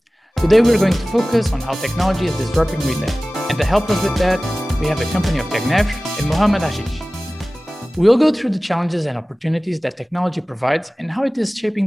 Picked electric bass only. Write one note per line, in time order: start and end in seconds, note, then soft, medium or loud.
0.38 0.48 D2 loud
0.65 0.75 D2 medium
0.79 0.88 D2 medium
1.33 1.42 B2 medium
1.87 1.96 A1 medium
2.14 2.48 A1 medium
2.54 2.64 D2 loud
2.81 2.91 D2 medium
2.95 3.04 D2 medium
3.49 3.58 B2 medium
3.89 3.99 A1 loud
4.04 4.12 C2 medium
4.43 4.53 A1 loud
4.70 4.80 E2 loud
4.97 5.07 E2 medium
5.11 5.20 E2 medium
5.66 5.75 B2 medium
6.20 6.29 B1 medium
6.47 6.80 E1 loud
6.87 6.97 E2 loud
7.13 7.24 E2 medium
7.28 7.37 E2 medium
7.82 7.91 B2 medium
8.22 8.56 E2 medium
8.75 8.86 D2 loud
8.90 8.99 E1 medium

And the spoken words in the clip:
Today we're going to focus on how technology is disrupting retail. And to help us with that, we have the company of Technevr and Mohamed Ashish. We'll go through the challenges and opportunities that technology provides and how it is shaping